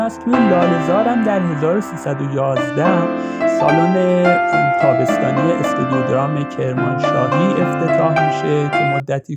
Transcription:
Already playing: E2 E3 C4 E4 A4 C5
0.33 C2 C3 C4 E4 G4 C5
0.62 C4 E4 G4 D5
2.56 D4 D5
2.85 F3 A3 C4 E4 C5
3.41 E4 E5
3.60 A5
3.68 G4 G5
4.25 F4 F5
4.53 F4 F5
4.80 E4 E5
5.08 F3 A3 D4 E4 D5
5.36 C4 C5
5.64 D4 D5
5.92 C4 C5
6.77 D3 C4 F4
7.04 D4 D5
7.32 C4 C5
7.61 D3 C4 F4
7.88 E4 E5
8.16 G4 G5
8.73 F4 F5

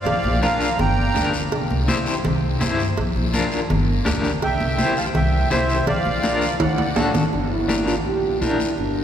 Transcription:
Already playing: D5 F5
0.05 A#1, cowbell, low conga, long guiro
0.24 A#1, high conga
0.42 D4 F4 A#4 F5 A#5, high conga, short guiro
0.61 short guiro
0.79 G1 G5 A#5, cowbell, low conga, long guiro
1.15 D2 D4 G4 A#4, high conga, low timbale, short guiro
1.34 short guiro
1.52 C2, cowbell, long guiro
1.70 C2, high conga
1.88 E4 G4 C5, high conga, short guiro
2.06 short guiro
2.24 C2, cowbell, low conga, long guiro
2.61 G2 E4 G4 C5, high conga, low timbale, short guiro
2.79 short guiro
2.97 A#1, cowbell, long guiro
3.16 A#1
3.33 D4 F4 A#4, high conga, short guiro
3.52 short guiro
3.70 G1, cowbell, low conga, long guiro
4.05 D2 D4 G4 A#4, high conga, low timbale, short guiro
4.24 short guiro
4.42 C2 E5 G5, cowbell, long guiro
4.60 C2
4.78 E4 G4 C5, high conga, short guiro
4.97 F5 A5, short guiro
5.15 C2 E5 G5, cowbell, low conga, long guiro
5.51 C2 E4 G4 C5 E5, high conga, low timbale, short guiro
5.69 short guiro
5.87 A#1 D5 F5, cowbell, low conga, long guiro
6.05 A#1, high conga
6.23 D4 F4 A#4, high conga, short guiro
6.41 short guiro
6.60 D2 D5 F#5, cowbell, low conga, high timbale, long guiro
6.78 high conga, high timbale
6.96 A1 D4 F#4 A4, high conga, low timbale, short guiro
7.14 low conga, low timbale, short guiro
7.33 G1 D4, high conga, long guiro
7.52 E4
7.68 D4 G4 A#4, high conga, short guiro
7.87 F4, short guiro
8.05 A#1 G4, high conga, long guiro
8.41 A#1 D4 E4 G4 A#4, high conga, short guiro
8.60 short guiro
8.78 G1 D4, high conga, long guiro

